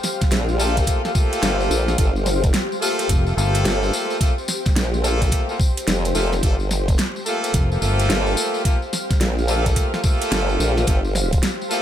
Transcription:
Already playing: ambient pad G4 C5 F5
0.03 snare, tambourine
0.21 kick, snare, closed hi-hat, tambourine
0.31 wobble bass A#1, snare, closed hi-hat, tambourine
0.49 tambourine
0.59 horn section A3 A#3 F4 G4 A4, tambourine
0.77 kick, closed hi-hat, tambourine
0.87 kick, closed hi-hat, tambourine
1.05 horn section A3 A#3 F4 G4 A4, snare, tambourine
1.15 horn section A3 A#3 F4 G4 A4, kick, tambourine
1.33 closed hi-hat, tambourine
1.42 wobble bass G1, snare, closed hi-hat, tambourine
1.60 tambourine
1.70 wobble bass A#1, tambourine
1.88 snare, tambourine
1.98 wobble bass G1, horn section A3 A#3 F4 G4 A4, kick, closed hi-hat, tambourine
2.16 tambourine
2.26 snare, tambourine
2.44 kick, closed hi-hat, tambourine
2.54 snare, closed hi-hat, tambourine
2.72 tambourine
2.82 horn section A3 A#3 F4 G4 A4, tambourine
2.99 closed hi-hat, tambourine
3.09 fingered electric bass F1, kick, closed hi-hat, tambourine
3.27 horn section A3 A#3 F4 G4 A4, tambourine
3.37 fingered electric bass G1, horn section A3 A#3 F4 G4 A4, tambourine
3.54 closed hi-hat, tambourine
3.65 wobble bass G1, snare, closed hi-hat, tambourine
3.83 tambourine
3.93 tambourine
4.10 tambourine
4.20 horn section A3 A#3 F4 G4 A4, kick, closed hi-hat, tambourine
4.38 tambourine
4.48 snare, tambourine
4.66 kick, snare, closed hi-hat, tambourine
4.76 wobble bass A#1, snare, closed hi-hat, tambourine
4.94 tambourine
5.04 horn section A3 A#3 F4 G4 A4, tambourine
5.22 kick, closed hi-hat, tambourine
5.32 kick, closed hi-hat, tambourine
5.49 horn section A3 A#3 F4 G4 A4, tambourine
5.60 kick, tambourine
5.77 closed hi-hat, tambourine
5.87 wobble bass F1, snare, closed hi-hat, tambourine
6.05 closed hi-hat, tambourine
6.15 wobble bass F1, horn section A3 A#3 F4 G4 A4, tambourine
6.32 snare, tambourine
6.43 wobble bass G1, horn section A3 A#3 F4 G4 A4, kick, closed hi-hat, tambourine
6.60 tambourine
6.71 snare, tambourine
6.88 kick, closed hi-hat, tambourine
6.98 snare, closed hi-hat, tambourine
7.16 tambourine
7.26 horn section A3 A#3 F4 G4 A4, tambourine
7.44 ambient pad F5, closed hi-hat, tambourine
7.54 fingered electric bass F1, kick, closed hi-hat, tambourine
7.72 horn section A3 A#3 F4 G4 A4, tambourine
7.81 fingered electric bass G1, horn section A3 A#3 F4 G4 A4, tambourine
7.99 closed hi-hat, tambourine
8.09 wobble bass G1, snare, closed hi-hat, tambourine
8.27 tambourine
8.37 tambourine
8.54 tambourine
8.65 horn section A3 A#3 F4 G4 A4, kick, closed hi-hat, tambourine
8.82 tambourine
8.93 snare, tambourine
9.11 kick, snare, closed hi-hat, tambourine
9.20 wobble bass A#1, snare, closed hi-hat, tambourine
9.38 tambourine
9.48 horn section A3 A#3 F4 G4 A4, tambourine
9.66 kick, closed hi-hat, tambourine
9.76 kick, closed hi-hat, tambourine
9.94 horn section A3 A#3 F4 G4 A4, snare, tambourine
10.04 horn section A3 A#3 F4 G4 A4, kick, tambourine
10.22 closed hi-hat, tambourine
10.32 wobble bass G1, snare, closed hi-hat, tambourine
10.49 tambourine
10.60 wobble bass A#1, tambourine
10.77 snare, tambourine
10.87 wobble bass G1, horn section A3 A#3 F4 G4 A4, kick, closed hi-hat, tambourine
11.05 tambourine
11.15 snare, tambourine
11.32 kick, closed hi-hat, tambourine
11.43 snare, closed hi-hat, tambourine
11.61 tambourine
11.70 horn section A3 A#3 F4 G4 A4, tambourine

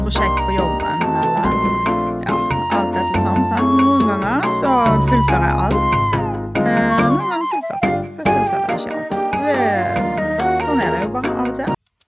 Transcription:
Already playing: upright bass C2
0.15 grand piano A#3 D4 D#4 G4, flute C6, high bongo, high conga, high timbale, maracas
0.37 flute A#5, high conga, high timbale, claves, maracas
0.57 grand piano A#3 D4 D#4 G4, high bongo, high conga, maracas
0.80 upright bass F2, flute A#5, high bongo, high conga, high timbale, maracas
1.00 grand piano A3 C4 D#4 F#4, flute A5, high bongo, high conga, high timbale, claves, maracas
1.22 upright bass C2, high bongo, high conga, high timbale, maracas
1.37 low timbale
1.43 upright bass A#1, grand piano A3 C4 D#4 F#4, flute C6, high bongo, low bongo, high conga, maracas
1.51 low timbale
1.64 high bongo, high conga, low timbale, maracas
1.85 grand piano A3 C4 D4 F4, high bongo, high conga, high timbale, claves, maracas
2.08 high conga
2.29 grand piano A3 C4 D4 F4, flute C6, high bongo, high conga, high timbale, maracas
2.50 upright bass F2, flute A#5, high bongo, high conga, low conga, high timbale, claves, maracas
2.71 grand piano A3 C4 D4 F4, high bongo, high conga, high timbale, maracas
2.93 flute A#5, high bongo, high conga
3.13 upright bass F#2, grand piano A3 C4 D4 F4, flute A5, high bongo, low bongo, high conga, high timbale, low timbale, claves, maracas
3.36 high bongo, high conga, high timbale, maracas
3.57 grand piano A3 C#4 E4 G#4, flute C#6, high bongo, high timbale, maracas
3.79 high conga, high timbale, claves
4.00 grand piano A3 C#4 E4 G#4, high bongo, high conga, maracas
4.21 upright bass B1, high bongo, high conga, high timbale, maracas
4.43 grand piano A3 C#4 D#4 F#4, flute C6, high bongo, high conga, high timbale, claves, maracas
4.64 flute B5, high bongo, high conga, maracas
4.85 upright bass C#2, grand piano A3 C#4 D#4 F#4, high bongo, low bongo, high conga, high timbale, low timbale, maracas
5.07 flute B5, high bongo, high timbale, maracas
5.28 grand piano G#3 C4 D#4 F4, flute G#5, high bongo, high conga, high timbale, claves, maracas
5.50 high conga, maracas
5.70 grand piano G#3 C4 D#4 F4, flute C6, high bongo, high conga, high timbale, maracas
5.92 upright bass G#1, high bongo, high conga, low conga, high timbale, claves, maracas
6.12 grand piano G#3 C4 D#4 F4, high bongo, high conga, low conga, high timbale, maracas
6.34 high bongo, high conga
6.55 upright bass D2, grand piano G#3 C4 D#4 F4, high bongo, low bongo, high conga, high timbale, claves, maracas
6.77 high bongo, high conga, high timbale, maracas
6.90 flute C#6
6.98 upright bass D2, grand piano C4 D4 F4, flute D6, high bongo, high conga, high timbale, claves, maracas
7.11 flute C#6
7.20 flute C6
7.31 flute A#5
7.41 flute C6
7.52 flute G#5
7.62 flute E5
7.72 flute G5
7.81 upright bass G1, grand piano D4 F4 G4, flute F5, high bongo, high conga, high timbale, claves, maracas
8.25 upright bass G1, grand piano D4 F4 G4, accordion G#4, flute G#5, high bongo, high conga, high timbale, claves, maracas
8.47 accordion G4, flute G5
8.67 grand piano A#3 D4 D#4 G4, accordion F4, flute F5, high bongo, high conga, high timbale, claves, maracas
8.90 accordion D#4, flute D#5, high bongo, high conga, high timbale, maracas
9.10 grand piano A#3 D4 D#4 G4, accordion G4, flute G5, high bongo, high conga, low timbale, maracas
9.32 upright bass G2, accordion G#4, flute G#5, high bongo, high conga, high timbale, claves, maracas
9.53 grand piano A#3 D4 D#4 G4, accordion G4, flute G5, high bongo, high conga, maracas
9.74 accordion F4, flute F5, high conga, maracas
9.96 upright bass D#2, grand piano A#3 D4 D#4 A#4, high bongo, low bongo, high conga, high timbale, low timbale, claves, maracas
10.17 accordion D#4, flute D#5, high bongo, high conga, high timbale, maracas
10.38 grand piano A#3 C#4 F4 F#4, accordion F#4, flute F#5, high bongo, high conga, maracas
10.60 accordion A#4, flute A#5, high bongo, high conga, high timbale, claves, maracas
10.80 grand piano A#3 C#4 F4 G#4, high bongo, high conga, low timbale, maracas
11.02 upright bass G#1, high bongo, high conga, high timbale, maracas
11.23 grand piano A#3 C4 D#4 F#4, high bongo, high conga, high timbale, claves, maracas
11.45 high conga, high timbale, maracas
11.67 upright bass C#2, grand piano A#3 C4 D#4 F#4, accordion A#4, flute A#5, high bongo, low bongo, high conga, low timbale, maracas

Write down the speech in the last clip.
prosjekt på jobben, eller ja, alt dette sånn, sant. Noen ganger så fullfører jeg alt. Eh, noen ganger fullfører, fullfører jeg ikke alt. Er, sånn er det jo bare av og til.